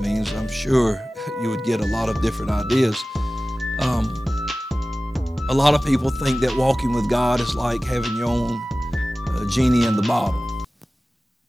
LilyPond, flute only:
\new Staff \with { instrumentName = "Flute" } { \time 4/4 \key a \minor \tempo 4 = 135 e''8 d''4 e''4 b'4. | a'''8 d'''4 e'''4 c'''4. | a'''8 d'''4 e'''4 c'''4. | e'''8 d'''4 e'''4 b''4. |
e'''8 d'''4 e'''4 b''4. | a'''8 d'''4 e'''4 c'''4. | }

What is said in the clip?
means, I'm sure you would get a lot of different ideas. Um, a lot of people think that walking with God is like having your own uh, genie in the bottle.